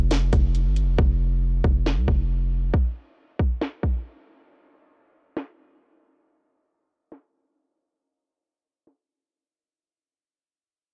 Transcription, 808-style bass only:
0, 0, Header, 1, 2, 480
1, 0, Start_track
1, 0, Tempo, 437956
1, 1078, Time_signature, 4, 2, 24, 8
1, 11987, End_track
2, 0, Start_track
2, 0, Title_t, "808-style bass"
2, 0, Program_c, 0, 38
2, 0, Note_on_c, 0, 29, 108
2, 340, Note_off_c, 0, 29, 0
2, 360, Note_on_c, 0, 29, 105
2, 719, Note_on_c, 0, 31, 98
2, 736, Note_off_c, 0, 29, 0
2, 899, Note_on_c, 0, 29, 105
2, 916, Note_off_c, 0, 31, 0
2, 1070, Note_off_c, 0, 29, 0
2, 1079, Note_on_c, 0, 29, 115
2, 1770, Note_off_c, 0, 29, 0
2, 1800, Note_on_c, 0, 29, 101
2, 2159, Note_on_c, 0, 36, 96
2, 2175, Note_off_c, 0, 29, 0
2, 2273, Note_off_c, 0, 36, 0
2, 2279, Note_on_c, 0, 29, 95
2, 2970, Note_off_c, 0, 29, 0
2, 11987, End_track
0, 0, End_of_file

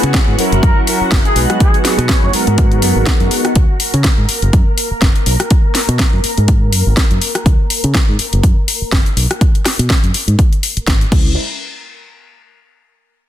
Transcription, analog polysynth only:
0, 0, Header, 1, 2, 480
1, 0, Start_track
1, 0, Tempo, 487805
1, 1581, Time_signature, 4, 2, 24, 8
1, 13075, End_track
2, 0, Start_track
2, 0, Title_t, "Analog polysynth"
2, 0, Program_c, 0, 90
2, 0, Note_on_c, 0, 56, 84
2, 0, Note_on_c, 0, 61, 78
2, 0, Note_on_c, 0, 64, 78
2, 0, Note_on_c, 0, 71, 95
2, 336, Note_off_c, 0, 56, 0
2, 339, Note_off_c, 0, 61, 0
2, 341, Note_off_c, 0, 64, 0
2, 344, Note_off_c, 0, 71, 0
2, 375, Note_on_c, 0, 54, 83
2, 381, Note_on_c, 0, 61, 80
2, 386, Note_on_c, 0, 64, 75
2, 390, Note_on_c, 0, 70, 88
2, 1296, Note_off_c, 0, 54, 0
2, 1299, Note_off_c, 0, 61, 0
2, 1302, Note_off_c, 0, 64, 0
2, 1304, Note_off_c, 0, 70, 0
2, 1333, Note_on_c, 0, 56, 83
2, 1338, Note_on_c, 0, 63, 76
2, 1341, Note_on_c, 0, 66, 76
2, 1347, Note_on_c, 0, 71, 94
2, 2255, Note_off_c, 0, 56, 0
2, 2257, Note_off_c, 0, 63, 0
2, 2259, Note_off_c, 0, 66, 0
2, 2262, Note_off_c, 0, 71, 0
2, 2293, Note_on_c, 0, 56, 88
2, 2299, Note_on_c, 0, 59, 82
2, 2302, Note_on_c, 0, 66, 86
2, 2307, Note_on_c, 0, 70, 105
2, 3455, Note_off_c, 0, 56, 0
2, 3458, Note_off_c, 0, 59, 0
2, 3460, Note_off_c, 0, 66, 0
2, 3462, Note_off_c, 0, 70, 0
2, 10931, Note_on_c, 0, 56, 84
2, 10938, Note_on_c, 0, 61, 82
2, 10947, Note_on_c, 0, 64, 79
2, 10953, Note_on_c, 0, 71, 96
2, 11120, Note_off_c, 0, 56, 0
2, 11124, Note_off_c, 0, 61, 0
2, 11129, Note_off_c, 0, 64, 0
2, 11132, Note_off_c, 0, 71, 0
2, 13075, End_track
0, 0, End_of_file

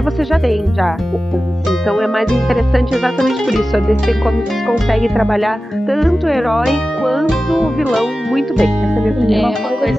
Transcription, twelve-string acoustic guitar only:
0, 0, Header, 1, 2, 480
1, 0, Start_track
1, 0, Key_signature, -4, "major"
1, 0, Tempo, 652174
1, 714, Time_signature, 4, 2, 24, 8
1, 1663, Tempo, 626305
1, 5023, Tempo, 644468
1, 7497, End_track
2, 0, Start_track
2, 0, Title_t, "Twelve-string acoustic guitar"
2, 0, Program_c, 0, 25
2, 0, Note_on_c, 0, 67, 64
2, 449, Note_off_c, 0, 67, 0
2, 1213, Note_on_c, 0, 72, 73
2, 1644, Note_off_c, 0, 72, 0
2, 1681, Note_on_c, 0, 68, 77
2, 2129, Note_off_c, 0, 68, 0
2, 2164, Note_on_c, 0, 65, 62
2, 2357, Note_off_c, 0, 65, 0
2, 2370, Note_on_c, 0, 68, 62
2, 2430, Note_off_c, 0, 68, 0
2, 2437, Note_on_c, 0, 67, 61
2, 2498, Note_off_c, 0, 67, 0
2, 2511, Note_on_c, 0, 65, 63
2, 2563, Note_off_c, 0, 65, 0
2, 2566, Note_on_c, 0, 67, 57
2, 2576, Note_off_c, 0, 67, 0
2, 2576, Note_on_c, 0, 67, 46
2, 2624, Note_off_c, 0, 67, 0
2, 2627, Note_on_c, 0, 65, 72
2, 2965, Note_off_c, 0, 65, 0
2, 2987, Note_on_c, 0, 63, 60
2, 3325, Note_off_c, 0, 63, 0
2, 3350, Note_on_c, 0, 61, 63
2, 3574, Note_off_c, 0, 61, 0
2, 3590, Note_on_c, 0, 65, 65
2, 4271, Note_off_c, 0, 65, 0
2, 5033, Note_on_c, 0, 70, 83
2, 5473, Note_off_c, 0, 70, 0
2, 5503, Note_on_c, 0, 67, 81
2, 5896, Note_off_c, 0, 67, 0
2, 5931, Note_on_c, 0, 68, 58
2, 5975, Note_off_c, 0, 68, 0
2, 5987, Note_on_c, 0, 67, 72
2, 6425, Note_off_c, 0, 67, 0
2, 6465, Note_on_c, 0, 63, 70
2, 7149, Note_off_c, 0, 63, 0
2, 7191, Note_on_c, 0, 64, 54
2, 7497, Note_off_c, 0, 64, 0
2, 7497, End_track
0, 0, End_of_file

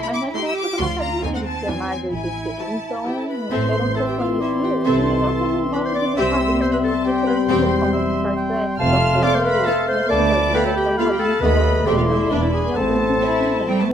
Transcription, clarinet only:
0, 0, Header, 1, 2, 480
1, 0, Start_track
1, 0, Key_signature, 0, "minor"
1, 0, Tempo, 440529
1, 865, Time_signature, 3, 2, 24, 8
1, 1828, Tempo, 457317
1, 4228, Tempo, 438917
1, 12868, Tempo, 453858
1, 15035, End_track
2, 0, Start_track
2, 0, Title_t, "Clarinet"
2, 0, Program_c, 0, 71
2, 3275, Note_on_c, 0, 67, 54
2, 3400, Note_on_c, 0, 69, 40
2, 3416, Note_off_c, 0, 67, 0
2, 3505, Note_off_c, 0, 69, 0
2, 3511, Note_on_c, 0, 71, 57
2, 3759, Note_on_c, 0, 72, 70
2, 3775, Note_off_c, 0, 71, 0
2, 4219, Note_off_c, 0, 72, 0
2, 4225, Note_on_c, 0, 69, 62
2, 4280, Note_off_c, 0, 69, 0
2, 4358, Note_on_c, 0, 67, 55
2, 4469, Note_off_c, 0, 67, 0
2, 4476, Note_on_c, 0, 65, 62
2, 4710, Note_off_c, 0, 65, 0
2, 4715, Note_on_c, 0, 64, 64
2, 4958, Note_on_c, 0, 67, 60
2, 4974, Note_off_c, 0, 64, 0
2, 5203, Note_on_c, 0, 69, 56
2, 5219, Note_off_c, 0, 67, 0
2, 5923, Note_off_c, 0, 69, 0
2, 6159, Note_on_c, 0, 71, 73
2, 6300, Note_on_c, 0, 72, 51
2, 6316, Note_off_c, 0, 71, 0
2, 6395, Note_off_c, 0, 72, 0
2, 6401, Note_on_c, 0, 74, 67
2, 6510, Note_off_c, 0, 74, 0
2, 6637, Note_on_c, 0, 76, 69
2, 7124, Note_on_c, 0, 72, 75
2, 7141, Note_off_c, 0, 76, 0
2, 7246, Note_off_c, 0, 72, 0
2, 7257, Note_on_c, 0, 71, 62
2, 7309, Note_off_c, 0, 71, 0
2, 7367, Note_on_c, 0, 69, 66
2, 7475, Note_off_c, 0, 69, 0
2, 7604, Note_on_c, 0, 67, 70
2, 7834, Note_off_c, 0, 67, 0
2, 7841, Note_on_c, 0, 71, 68
2, 7949, Note_off_c, 0, 71, 0
2, 8073, Note_on_c, 0, 72, 60
2, 8776, Note_off_c, 0, 72, 0
2, 9511, Note_on_c, 0, 77, 86
2, 9984, Note_on_c, 0, 74, 98
2, 10001, Note_off_c, 0, 77, 0
2, 10115, Note_on_c, 0, 72, 69
2, 10132, Note_off_c, 0, 74, 0
2, 10220, Note_off_c, 0, 72, 0
2, 10226, Note_on_c, 0, 71, 87
2, 10459, Note_on_c, 0, 69, 89
2, 10475, Note_off_c, 0, 71, 0
2, 10693, Note_off_c, 0, 69, 0
2, 10700, Note_on_c, 0, 72, 87
2, 10927, Note_off_c, 0, 72, 0
2, 10933, Note_on_c, 0, 74, 91
2, 11410, Note_off_c, 0, 74, 0
2, 11422, Note_on_c, 0, 71, 86
2, 11542, Note_off_c, 0, 71, 0
2, 11546, Note_on_c, 0, 69, 75
2, 11655, Note_off_c, 0, 69, 0
2, 11662, Note_on_c, 0, 67, 85
2, 11899, Note_off_c, 0, 67, 0
2, 11903, Note_on_c, 0, 65, 82
2, 12023, Note_off_c, 0, 65, 0
2, 12029, Note_on_c, 0, 67, 76
2, 12083, Note_off_c, 0, 67, 0
2, 12132, Note_on_c, 0, 69, 87
2, 12368, Note_on_c, 0, 71, 78
2, 12384, Note_off_c, 0, 69, 0
2, 12862, Note_on_c, 0, 67, 82
2, 12878, Note_off_c, 0, 71, 0
2, 12987, Note_on_c, 0, 65, 58
2, 13003, Note_off_c, 0, 67, 0
2, 13092, Note_on_c, 0, 64, 75
2, 13108, Note_off_c, 0, 65, 0
2, 13337, Note_off_c, 0, 64, 0
2, 13343, Note_on_c, 0, 62, 71
2, 13458, Note_on_c, 0, 64, 67
2, 13473, Note_off_c, 0, 62, 0
2, 13573, Note_off_c, 0, 64, 0
2, 13580, Note_on_c, 0, 68, 70
2, 13815, Note_on_c, 0, 69, 76
2, 13831, Note_off_c, 0, 68, 0
2, 15025, Note_off_c, 0, 69, 0
2, 15035, End_track
0, 0, End_of_file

